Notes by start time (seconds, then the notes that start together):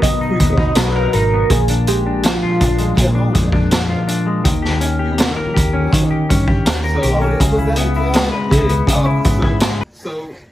Already playing: F#3 B3 D#4 A#4
0.02 B2 D#5, kick, closed hi-hat
0.21 D#4
0.40 D#2 B3, kick, closed hi-hat
0.58 D#4, kick
0.75 B1 F#3 B4, snare, closed hi-hat
0.96 A#4
1.13 G#1 D#4 A#4, closed hi-hat
1.34 B3
1.50 A#1 A#2 G#4, kick, closed hi-hat
1.68 D4, closed hi-hat
1.87 G#3 G4, closed hi-hat
2.06 D4
2.23 F3 F4, snare, closed hi-hat
2.43 F4
2.60 A#1 D4, kick, closed hi-hat
2.78 G#3, closed hi-hat
2.96 A#2, kick, closed hi-hat
3.15 D4
3.33 F2 G#3, kick, closed hi-hat
3.52 D4, kick
3.71 F3, snare, closed hi-hat
3.89 F4
4.08 D4, closed hi-hat
4.26 G#3
4.44 D#2 D#3, kick, closed hi-hat
4.62 G4, snare
4.80 C#4, closed hi-hat
4.99 G4
5.18 A#3, snare, closed hi-hat
5.36 A#4
5.54 D#2 G4, kick, closed hi-hat
5.73 C#4
5.92 D#3, kick, closed hi-hat
6.11 G4
6.29 G2 C#4, kick, closed hi-hat
6.47 G4, kick
6.65 D#2 A#3, snare, closed hi-hat
6.84 A#4
7.02 B1 G4, closed hi-hat
7.21 C#4
7.40 C#2 C#3, kick, closed hi-hat
7.59 E4
7.76 B3, closed hi-hat
7.96 E4
8.13 G#3, snare, closed hi-hat
8.32 B4
8.51 C#2 E4, kick, closed hi-hat
8.69 B3, closed hi-hat
8.87 C#3, kick, closed hi-hat
9.06 E4
9.24 G#2 B3, kick, closed hi-hat
9.42 E4, kick
9.60 G#3, snare, closed hi-hat